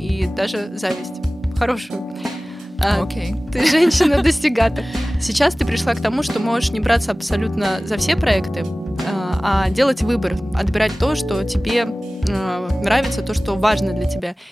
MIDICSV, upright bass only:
0, 0, Header, 1, 2, 480
1, 0, Start_track
1, 0, Tempo, 674157
1, 155, Time_signature, 4, 2, 24, 8
1, 10109, End_track
2, 0, Start_track
2, 0, Title_t, "Upright bass"
2, 0, Program_c, 0, 32
2, 0, Note_on_c, 0, 33, 99
2, 119, Note_off_c, 0, 33, 0
2, 2076, Note_on_c, 0, 35, 107
2, 2401, Note_off_c, 0, 35, 0
2, 2473, Note_on_c, 0, 33, 90
2, 2545, Note_off_c, 0, 33, 0
2, 2948, Note_on_c, 0, 35, 90
2, 3021, Note_off_c, 0, 35, 0
2, 3286, Note_on_c, 0, 35, 101
2, 3481, Note_off_c, 0, 35, 0
2, 3523, Note_on_c, 0, 35, 92
2, 3762, Note_off_c, 0, 35, 0
2, 3762, Note_on_c, 0, 38, 85
2, 3959, Note_off_c, 0, 38, 0
2, 3997, Note_on_c, 0, 40, 103
2, 4322, Note_off_c, 0, 40, 0
2, 4390, Note_on_c, 0, 38, 92
2, 4463, Note_off_c, 0, 38, 0
2, 4867, Note_on_c, 0, 40, 90
2, 4941, Note_off_c, 0, 40, 0
2, 5200, Note_on_c, 0, 40, 97
2, 5398, Note_off_c, 0, 40, 0
2, 5440, Note_on_c, 0, 40, 94
2, 5638, Note_off_c, 0, 40, 0
2, 5680, Note_on_c, 0, 42, 106
2, 6204, Note_off_c, 0, 42, 0
2, 6309, Note_on_c, 0, 37, 89
2, 6382, Note_off_c, 0, 37, 0
2, 6787, Note_on_c, 0, 35, 93
2, 6861, Note_off_c, 0, 35, 0
2, 7126, Note_on_c, 0, 37, 93
2, 7321, Note_off_c, 0, 37, 0
2, 7357, Note_on_c, 0, 37, 92
2, 7557, Note_off_c, 0, 37, 0
2, 7598, Note_on_c, 0, 33, 99
2, 7797, Note_off_c, 0, 33, 0
2, 7837, Note_on_c, 0, 35, 106
2, 8162, Note_off_c, 0, 35, 0
2, 8225, Note_on_c, 0, 33, 95
2, 8300, Note_off_c, 0, 33, 0
2, 8708, Note_on_c, 0, 35, 97
2, 8782, Note_off_c, 0, 35, 0
2, 9047, Note_on_c, 0, 35, 101
2, 9242, Note_off_c, 0, 35, 0
2, 9282, Note_on_c, 0, 35, 95
2, 9479, Note_off_c, 0, 35, 0
2, 9515, Note_on_c, 0, 33, 97
2, 9715, Note_off_c, 0, 33, 0
2, 9761, Note_on_c, 0, 35, 107
2, 10084, Note_off_c, 0, 35, 0
2, 10109, End_track
0, 0, End_of_file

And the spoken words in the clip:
и даже зависть. Хорошую. А, Окей. Ты женщина-достигатор. Сейчас ты пришла к тому, что можешь не браться абсолютно за все проекты, а а делать выбор, отбирать то, что тебе а, нравится, то, что важно для тебя.